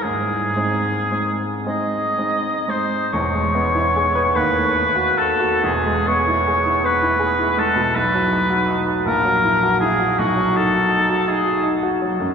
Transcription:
0.03 grand piano G#2, oboe G#4
0.56 grand piano G#3 C4 D#4
1.11 grand piano G#3 C4 D#4
1.66 grand piano G#3 C4 D#4, oboe D#5
2.18 grand piano G#3 C4 D#4
2.68 grand piano G#3 C4 D#4, oboe C5
3.13 grand piano E1 E2, oboe C#5
3.34 grand piano G#3
3.55 grand piano B3
3.75 grand piano E4
3.96 grand piano G#4
4.15 grand piano B4
4.36 grand piano D#2, oboe B4
4.55 grand piano A3
4.76 grand piano B3
4.96 grand piano F#4
5.18 grand piano A4, oboe A4
5.40 grand piano F#4
5.63 grand piano E1 E2, oboe G#4
5.86 grand piano G#3
6.08 grand piano B3, oboe C#5
6.27 grand piano E4
6.47 grand piano G#4
6.66 grand piano E4
6.83 grand piano B3, oboe B4
7.02 grand piano E4
7.19 grand piano G#4
7.39 grand piano E4
7.57 grand piano G#3, oboe A4
7.76 grand piano B2
7.95 grand piano B1, oboe B4
8.14 grand piano F#3
8.32 grand piano D#4
8.50 grand piano F#4
8.68 grand piano D#4
8.87 grand piano F#4
9.06 grand piano A#1, oboe A#4
9.25 grand piano F#3
9.44 grand piano E4
9.63 grand piano F#4
9.80 grand piano E4, oboe G#4
9.99 grand piano F#4
10.19 grand piano B1, oboe F#4
10.36 grand piano F#3
10.55 grand piano D#4, oboe A4
10.74 grand piano F#4
10.90 grand piano D#4
11.10 grand piano F#4
11.28 grand piano D#4, oboe G#4
11.45 grand piano F#4
11.63 grand piano D#4
11.83 grand piano F#4
12.02 grand piano F#3
12.20 grand piano F#2

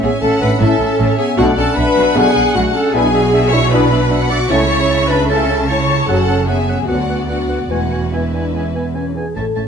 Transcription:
Already playing: bassoon C#4, violin section C#5, oboe E5
0.03 double bass section A1, cello section A2, clarinet B3, viola section G#4, violin section G#5, flute section G#5
0.21 double bass section A1, cello section A2, clarinet C#4, viola section A4, violin section F#5 A5, flute section A5
0.41 double bass section A1, cello section A2, clarinet D4, viola section B4, violin section B5, flute section B5
0.61 double bass section A1, cello section A2, trombone section E3 A3, clarinet C#4, french horn section C#4 E4, viola section A4, violin section E5 A5, flute section A5
0.80 double bass section A1, cello section A2
0.99 double bass section A1, cello section A2, violin section C#5
1.18 clarinet B3, viola section G#4, violin section G#5, flute section G#5
1.37 double bass section B1, cello section B2, trombone section B2 A3, clarinet A3, bassoon D4, french horn section D4 F#4, viola section F#4, violin section D5 F#5, flute section F#5, oboe F#5
1.57 double bass section B1, cello section B2, clarinet C#4, viola section A4, flute section A5, violin section A5
1.76 double bass section B1, cello section B2, clarinet D4, viola section B4, violin section E5 B5, flute section B5
1.96 double bass section B1, cello section B2
2.15 double bass section B1, cello section B2, trombone section B2 A3, clarinet B3, french horn section D4 F#4, viola section G#4, violin section F#5 G#5, flute section G#5
2.35 double bass section B1, cello section B2
2.54 double bass section B1, cello section B2, clarinet A3, viola section F#4, flute section F#5, violin section F#5
2.74 clarinet C#4, viola section A4, violin section A5, flute section A5
2.94 double bass section B1, cello section B2, trombone section B2 B3, clarinet B3, bassoon D4, french horn section D4 E4, viola section G#4, oboe E5, violin section G#5, flute section G#5
3.14 bassoon D4, oboe E5
3.33 bassoon D4, violin section E5, oboe E5
3.52 bassoon D4, clarinet E4, viola section C#5, oboe E5, flute section C#6, violin section C#6
3.71 trombone section B2 B3, clarinet D4, bassoon D4, french horn section D4 E4, viola section B4, violin section D5 B5, oboe E5, flute section B5
3.92 bassoon D4, oboe E5
4.11 bassoon D4, oboe E5, violin section F#5
4.30 bassoon D4, clarinet F#4, viola section D5, oboe E5, flute section D6, violin section D6
4.50 double bass section C#2, trombone section C#3 A3, cello section C#3, bassoon C#4, french horn section C#4 E4, clarinet E4, viola section C#5, violin section E5 C#6, oboe A5, flute section C#6
4.71 bassoon C#4, oboe A5
4.90 bassoon C#4, oboe A5
5.09 bassoon C#4, clarinet D4, viola section B4, oboe A5, violin section B5, flute section B5
5.29 trombone section C#3 A3, bassoon C#4, french horn section C#4 E4, clarinet C#4, viola section A4, flute section A5, violin section A5, oboe A5
5.48 bassoon C#4, oboe A5
5.69 bassoon C#4, clarinet E4, viola section C#5, oboe A5, violin section A5 C#6, flute section C#6
5.89 bassoon C#4, oboe A5
6.08 double bass section F#1, cello section F#2, trombone section C#3 F#3, clarinet C#4, bassoon C#4, french horn section C#4 F#4, viola section A4, oboe F#5, violin section F#5 A5, flute section A5
6.28 bassoon C#4, oboe F#5
6.48 clarinet B3, bassoon C#4, viola section G#4, violin section E5 G#5, oboe F#5, flute section G#5
6.69 bassoon C#4, oboe F#5
6.88 cello section D2, double bass section D2, trombone section D3 F#3, clarinet B3, bassoon B3, french horn section B3 F#4, viola section F#4, violin section D5 F#5, oboe F#5, flute section F#5
7.09 bassoon B3, oboe F#5
7.28 bassoon B3, clarinet B3, viola section F#4, oboe F#5, violin section F#5, flute section F#5
7.49 bassoon B3, oboe F#5
7.70 double bass section E1, cello section E2, trombone section E3 G#3, clarinet A3, bassoon B3, french horn section B3 B4, viola section F#4, violin section B4 F#5, flute section F#5, oboe G#5
7.92 bassoon B3, oboe G#5
8.12 clarinet G#3, french horn section B3, bassoon B3, viola section E4, violin section E5, flute section E5, oboe G#5
8.33 bassoon B3, french horn section D4, oboe G#5
8.54 trombone section E3 G#3, bassoon B3, french horn section C#4, oboe G#5
8.74 bassoon B3, french horn section B3, oboe G#5
8.95 bassoon B3, french horn section C#4, oboe G#5
9.15 bassoon B3, french horn section D4 G#4, oboe G#5
9.36 double bass section A1, cello section A2, timpani A2, viola section C#4, french horn section A4, clarinet C#5, violin section E5 A5, oboe A5
9.56 double bass section A1, cello section A2, viola section C#4, clarinet C#5, violin section E5 A5, oboe A5

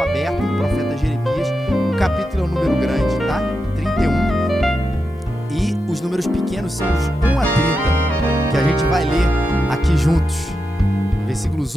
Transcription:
0.03 upright bass F2, saxophone section D3 A#3 F4 G#4
0.08 alto saxophone D5
0.28 alto saxophone F4
0.38 upright bass G2, grand piano G#3 A#3 C4 D4 F4, alto saxophone G#4
0.62 alto saxophone D5
0.70 upright bass G#2, grand piano G#3 A#3 C4 D4 F4
1.03 upright bass A#2
1.26 alto saxophone C5
1.36 upright bass C3, saxophone section C3 C4 G4, alto saxophone D5
1.67 upright bass G2, grand piano G3 A#3 C4 D4 D#4
1.72 alto saxophone C5
1.93 alto saxophone A#4
2.00 upright bass D#2
2.07 alto saxophone D#5
2.22 muted upright bass stroke
2.33 upright bass D2
2.56 alto saxophone C5
2.65 upright bass C2, grand piano G3 A#3 C4 D4 D#4, alto saxophone D5
2.98 upright bass A#1, alto saxophone C5
3.20 alto saxophone A#4
3.31 upright bass G#1, alto saxophone D#5
3.64 upright bass G1
3.85 alto saxophone D#5
3.94 upright bass F1, grand piano G3 A3 C4 D#4 F4, saxophone section A3 C4 F4, alto saxophone F5
4.28 upright bass F2, alto saxophone D#5
4.49 alto saxophone D5
4.60 upright bass C2, alto saxophone F5
4.93 upright bass D#2
5.26 upright bass A#2, saxophone section D3 G#3 A#3
5.58 upright bass G#2
5.90 saxophone section D#3 A3 C4
6.24 grand piano G3 A3 C4 D#4 F4
6.56 upright bass A#1, saxophone section D3 G#3 A#3 F4
6.78 trombone section G#3 D4 F4, trumpet section D4 G#4 A#4 F5
6.89 upright bass D2
7.21 upright bass C2, trombone section D3 F3 G#3, trumpet section F4 A#4 D5 G#5
7.33 upright bass A#1
7.42 upright bass G#1, trombone section D3 F3 A#3, trumpet section G#4 D5 F5 A#5
7.55 upright bass A#1
7.75 trombone section C#3 G3 C4, trumpet section A#4 D#5 G5 C6, muted upright bass stroke
7.86 upright bass D#2, saxophone section G3 C#4 D#4
8.07 trombone section C#3 G3 A#3, trumpet section G4 C#5 D#5 A#5
8.19 upright bass C#2, trombone section C#3 G3 A#3, trumpet section G4 C#5 D#5 A#5
8.51 upright bass C2, trombone section A#3 C#4 G4, trumpet section D#4 A#4 C#5 G5
8.84 upright bass B1
9.06 trombone section G#3 D4 F4, trumpet section D4 G#4 A#4 F5
9.17 upright bass A#1, saxophone section D3 F4 G#4
9.49 upright bass C2
9.70 muted upright bass stroke
9.82 upright bass D2
10.15 upright bass D#2
10.48 upright bass F2
10.79 upright bass G2
11.12 upright bass G#2
11.44 upright bass F2
11.65 muted upright bass stroke

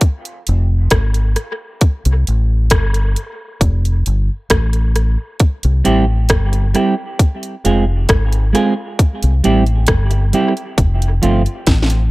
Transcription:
0.01 kick, closed hi-hat
0.25 closed hi-hat
0.47 fingered electric bass F1, closed hi-hat
0.90 fingered electric bass G#1, kick, cross-stick, closed hi-hat
1.14 closed hi-hat
1.36 cross-stick, closed hi-hat
1.81 kick, closed hi-hat
2.05 fingered electric bass C2, closed hi-hat
2.27 fingered electric bass A1, closed hi-hat
2.70 fingered electric bass G1, kick, cross-stick, closed hi-hat
2.94 closed hi-hat
3.16 closed hi-hat
3.61 fingered electric bass F1, kick, closed hi-hat
3.85 closed hi-hat
4.06 fingered electric bass G1, closed hi-hat
4.50 fingered electric bass A1, kick, cross-stick, closed hi-hat
4.73 closed hi-hat
4.96 cross-stick, closed hi-hat
5.40 kick, closed hi-hat
5.63 fingered electric bass C2, closed hi-hat
5.85 fingered electric bass A1, clean electric guitar G3 C4 E4 G4, closed hi-hat
6.29 fingered electric bass G1, kick, cross-stick, closed hi-hat
6.52 muted clean electric guitar stroke, closed hi-hat
6.74 clean electric guitar G3 C4 E4 G4, cross-stick, closed hi-hat
7.19 kick, closed hi-hat
7.43 closed hi-hat
7.65 fingered electric bass F1, clean electric guitar G#3 C4 F4 G#4, closed hi-hat
8.09 fingered electric bass G#1, kick, cross-stick, closed hi-hat
8.32 closed hi-hat
8.53 clean electric guitar G#3 C4 F4 G#4, cross-stick, closed hi-hat
8.99 kick, closed hi-hat
9.23 fingered electric bass C2, closed hi-hat
9.44 fingered electric bass A1, clean electric guitar G3 C4 E4 G4, closed hi-hat
9.66 closed hi-hat
9.87 fingered electric bass G1, kick, cross-stick, closed hi-hat
10.11 muted clean electric guitar stroke, closed hi-hat
10.33 clean electric guitar G3 C4 E4 G4, closed hi-hat
10.57 closed hi-hat
10.78 fingered electric bass F1, kick, closed hi-hat
11.02 closed hi-hat
11.22 fingered electric bass G1, clean electric guitar F3 A3 C4 F4, closed hi-hat
11.46 closed hi-hat
11.67 fingered electric bass A1, kick, snare, closed hi-hat
11.83 snare
11.90 closed hi-hat

